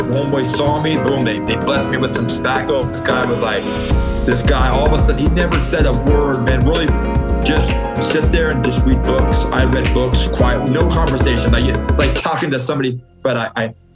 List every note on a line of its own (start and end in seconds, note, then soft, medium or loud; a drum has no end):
0.00 1.72 C3 medium
0.00 0.18 G3 medium
0.00 0.18 A#3 medium
0.00 1.72 A#3 medium
0.00 0.18 C4 medium
0.00 0.19 D#4 medium
0.00 1.72 D#4 medium
0.00 0.23 A#4 loud
0.00 cross-stick loud
0.13 high bongo medium
0.13 shaker medium
0.27 shaker medium
0.40 shaker medium
0.53 cross-stick medium
0.53 high bongo soft
0.66 low conga medium
0.66 shaker medium
0.80 shaker medium
0.93 1.37 G3 medium
0.93 1.37 A#3 medium
0.93 1.38 C4 medium
0.93 1.38 D#4 medium
0.93 1.39 C5 medium
0.93 low bongo medium
0.93 shaker loud
1.07 cross-stick medium
1.07 shaker medium
1.21 high bongo medium
1.21 shaker medium
1.35 shaker medium
1.47 1.69 G3 medium
1.47 1.69 A#3 medium
1.47 1.70 C4 medium
1.47 1.70 D#4 medium
1.47 1.71 A#4 medium
1.47 low conga medium
1.47 shaker medium
1.61 low bongo medium
1.61 shaker soft
1.74 3.74 C#3 medium
1.74 2.61 G#3 medium
1.74 3.74 B3 medium
1.74 2.61 B3 medium
1.74 2.62 C#4 medium
1.74 1.82 D#4 medium
1.74 3.74 E4 medium
1.74 2.63 B4 medium
1.74 low conga medium
1.74 shaker medium
1.83 2.66 E4 medium
1.89 low bongo medium
1.89 shaker medium
2.01 high bongo medium
2.01 low bongo medium
2.01 shaker medium
2.15 cross-stick loud
2.15 shaker soft
2.29 high bongo medium
2.29 shaker medium
2.43 shaker medium
2.55 cross-stick medium
2.55 shaker medium
2.69 high bongo soft
2.69 shaker medium
2.82 reverse cymbal medium
2.82 low conga medium
2.82 shaker medium
2.96 shaker medium
3.09 3.53 G#3 medium
3.09 3.53 B3 medium
3.09 3.54 C#4 medium
3.09 3.54 E4 medium
3.09 3.55 B4 medium
3.09 cross-stick medium
3.09 low bongo medium
3.09 shaker loud
3.23 cross-stick medium
3.23 shaker medium
3.63 3.85 G#3 medium
3.63 3.86 B3 medium
3.63 3.86 C#4 medium
3.63 3.87 E4 medium
3.63 3.87 B4 medium
3.90 4.55 A#1 loud
3.90 7.92 C#3 medium
3.90 4.56 G#3 medium
3.90 7.92 G#3 medium
3.90 10.35 A#3 medium
3.90 4.56 A#3 medium
3.90 4.57 C#4 medium
3.90 4.57 F4 medium
3.90 4.57 A#4 medium
3.90 kick loud
3.90 crash loud
3.90 impact medium
3.90 low conga medium
3.90 shaker medium
4.05 shaker medium
4.17 high bongo medium
4.17 shaker medium
4.31 cross-stick loud
4.31 shaker medium
4.45 kick medium
4.45 high bongo medium
4.45 shaker medium
4.59 4.83 G#1 medium
4.59 shaker medium
4.71 4.83 G#3 medium
4.71 4.83 A#3 medium
4.71 4.84 C#4 medium
4.71 4.84 F4 medium
4.71 4.84 C#5 loud
4.71 shaker medium
4.85 5.10 G#1 medium
4.85 5.72 G#3 medium
4.85 5.72 A#3 medium
4.85 4.93 C4 medium
4.85 5.73 F4 medium
4.85 5.74 A#4 medium
4.85 cross-stick medium
4.93 5.76 C#4 medium
4.98 kick loud
4.98 low conga medium
4.98 shaker medium
5.13 shaker medium
5.26 5.74 A#1 loud
5.26 low bongo medium
5.26 shaker loud
5.40 cross-stick loud
5.40 shaker medium
5.53 kick medium
5.53 clap medium
5.53 high bongo medium
5.53 shaker medium
5.67 shaker medium
5.79 6.04 G#1 medium
5.79 low conga medium
5.79 shaker medium
5.94 low bongo medium
5.94 shaker soft
6.06 6.72 G#3 medium
6.06 6.72 A#3 medium
6.06 6.14 C4 medium
6.06 6.73 F4 medium
6.06 6.74 A#4 loud
6.06 kick loud
6.06 low conga medium
6.06 shaker medium
6.14 6.76 C#4 medium
6.21 shaker medium
6.34 high bongo medium
6.34 shaker medium
6.48 6.84 A#1 medium
6.48 cross-stick loud
6.48 shaker medium
6.61 kick medium
6.61 high bongo medium
6.61 shaker medium
6.75 snare medium
6.75 shaker medium
6.87 7.12 A#1 loud
6.87 6.99 G#3 medium
6.87 6.99 A#3 medium
6.87 7.00 C#4 medium
6.87 7.00 F4 medium
6.87 7.01 A#4 medium
6.87 cross-stick medium
6.87 shaker medium
7.01 7.88 G#3 medium
7.01 7.88 A#3 medium
7.01 7.89 C#4 medium
7.01 7.89 F4 medium
7.01 7.42 A#4 loud
7.15 7.28 G#1 loud
7.15 kick loud
7.15 low conga medium
7.15 shaker medium
7.29 7.54 A#1 medium
7.29 shaker medium
7.42 7.56 A#4 medium
7.42 7.56 G5 medium
7.42 low bongo medium
7.42 shaker loud
7.56 7.68 A#1 medium
7.56 7.69 C5 medium
7.56 7.69 G#5 medium
7.56 cross-stick medium
7.56 shaker medium
7.69 7.83 C#5 medium
7.69 7.83 A#5 medium
7.69 kick medium
7.69 clap medium
7.69 high bongo medium
7.69 shaker medium
7.83 8.10 C5 medium
7.83 8.09 G#5 medium
7.83 shaker medium
7.95 10.37 C3 medium
7.95 8.82 G3 medium
7.95 8.83 A#3 medium
7.95 8.83 C4 medium
7.95 10.37 D#4 medium
7.95 8.84 D#4 medium
7.95 8.84 A#4 medium
7.95 low conga medium
7.95 shaker medium
8.10 snare medium
8.10 low bongo medium
8.10 shaker soft
8.23 8.88 C2 loud
8.23 kick loud
8.23 low conga medium
8.23 shaker medium
8.38 shaker medium
8.50 high bongo medium
8.50 shaker medium
8.64 cross-stick loud
8.64 shaker medium
8.77 kick medium
8.77 high bongo medium
8.77 shaker medium
8.91 9.16 A#1 medium
8.91 shaker medium
9.03 9.15 G3 medium
9.03 9.16 A#3 medium
9.03 9.16 C4 medium
9.03 9.16 D#4 medium
9.03 9.17 A#4 loud
9.03 shaker medium
9.18 9.43 A#1 medium
9.18 10.04 G3 medium
9.18 10.05 A#3 medium
9.18 10.05 C4 medium
9.18 10.06 D#4 medium
9.18 9.26 A4 medium
9.18 cross-stick medium
9.28 10.09 A#4 loud
9.28 kick loud
9.28 low conga medium
9.28 shaker medium
9.45 shaker medium
9.58 10.07 C2 medium
9.58 low bongo medium
9.58 shaker loud
9.72 cross-stick medium
9.72 shaker medium
9.85 kick medium
9.85 clap medium
9.85 high bongo medium
9.85 shaker medium
10.00 shaker medium
10.12 10.37 A#1 medium
10.12 low conga medium
10.12 shaker medium
10.26 low bongo medium
10.26 shaker soft
10.38 12.21 C#3 medium
10.38 11.04 G#3 medium
10.38 11.05 B3 medium
10.38 12.21 B3 medium
10.38 11.05 C#4 medium
10.38 10.47 D#4 medium
10.38 12.21 E4 medium
10.38 11.06 B4 medium
10.38 kick loud
10.38 low conga medium
10.38 shaker medium
10.48 11.09 E4 medium
10.54 shaker medium
10.66 high bongo medium
10.66 shaker medium
10.80 11.16 C#2 loud
10.80 cross-stick loud
10.80 shaker medium
10.93 kick medium
10.93 high bongo medium
10.93 shaker medium
11.07 snare medium
11.07 shaker medium
11.20 11.45 C#2 loud
11.20 11.31 G#3 medium
11.20 11.32 B3 medium
11.20 11.32 C#4 medium
11.20 11.33 E4 medium
11.20 11.33 B4 medium
11.20 cross-stick medium
11.20 shaker medium
11.34 12.20 G#3 medium
11.34 12.21 B3 medium
11.34 12.21 C#4 medium
11.34 12.21 E4 medium
11.34 12.21 B4 medium
11.34 shaker medium
11.47 11.60 B1 loud
11.47 kick loud
11.47 low conga medium
11.47 shaker medium
11.61 11.86 C#2 medium
11.61 shaker medium
11.74 cross-stick loud
11.74 low bongo medium
11.74 shaker loud
11.89 12.00 C#2 medium
11.89 cross-stick medium
11.89 shaker medium
12.01 kick medium
12.01 clap medium
12.01 high bongo medium
12.01 shaker medium
12.16 snare medium
12.16 shaker medium